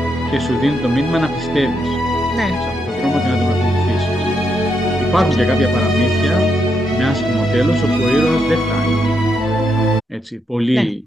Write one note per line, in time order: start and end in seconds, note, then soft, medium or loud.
0.00 2.84 E1 soft
0.00 2.83 E2 soft
0.00 2.84 B3 soft
0.00 2.84 G#4 soft
0.00 2.83 B4 soft
0.00 0.27 B5 medium
0.08 0.27 G#4 soft
0.26 0.46 E4 soft
0.26 0.64 A5 medium
0.44 0.64 B3 soft
0.62 0.81 G#3 soft
0.62 1.39 G#5 medium
0.82 1.01 B3 soft
0.99 1.19 E4 soft
1.18 1.38 G#4 soft
1.37 1.57 E4 soft
1.37 1.77 A5 medium
1.56 1.76 B3 soft
1.74 1.94 G#3 soft
1.74 2.50 B5 medium
1.93 2.13 B3 soft
2.13 2.32 E4 soft
2.30 2.50 G#4 soft
2.49 2.68 E4 soft
2.49 2.88 G#5 medium
2.67 2.87 B3 soft
2.85 7.18 F#1 medium
2.85 7.18 F#2 soft
2.85 3.03 A3 soft
2.85 7.18 A3 medium
2.85 7.18 F#4 medium
2.85 7.21 D#5 soft
2.85 3.59 F#5 medium
3.03 3.22 D#4 soft
3.23 3.42 F#4 soft
3.40 3.59 A4 soft
3.58 3.77 F#4 soft
3.58 3.97 A5 medium
3.77 3.95 D#4 soft
3.95 4.14 A3 soft
3.95 4.69 G#5 medium
4.14 4.33 D#4 soft
4.31 4.50 F#4 soft
4.49 4.68 A4 soft
4.67 4.87 F#4 soft
4.67 5.07 F#5 medium
4.85 5.05 D#4 soft
5.03 5.21 A3 soft
5.03 6.86 D#5 medium
5.22 5.41 D#4 soft
5.39 5.59 F#4 soft
5.58 5.78 A4 soft
5.77 5.96 F#4 soft
5.96 6.15 D#4 soft
6.13 6.31 A3 medium
6.31 6.50 D#4 soft
6.48 6.67 F#4 soft
6.66 6.85 A4 soft
6.85 7.04 F#4 soft
6.85 7.92 E5 medium
7.02 7.21 D#4 soft
7.21 9.36 G#1 medium
7.21 9.36 G#2 medium
7.21 7.38 G#3 medium
7.21 9.40 B3 medium
7.21 10.01 E4 medium
7.21 9.40 B4 medium
7.39 7.58 B3 soft
7.57 7.76 E4 soft
7.77 7.95 G#4 soft
7.93 8.13 E4 soft
7.93 8.30 D#6 medium
8.13 8.31 B3 soft
8.29 8.49 G#3 soft
8.29 9.02 C#6 medium
8.49 8.67 B3 soft
8.69 8.86 E4 soft
8.86 9.04 G#4 soft
9.04 9.22 E4 soft
9.04 9.41 B5 medium
9.24 9.41 B3 soft
9.40 10.01 A1 soft
9.40 10.01 A2 soft
9.40 10.01 A3 soft
9.40 9.58 A3 soft
9.40 10.01 C5 soft
9.40 10.01 A5 medium
9.59 9.78 C4 soft
9.78 9.97 E4 soft
9.97 10.01 A4 soft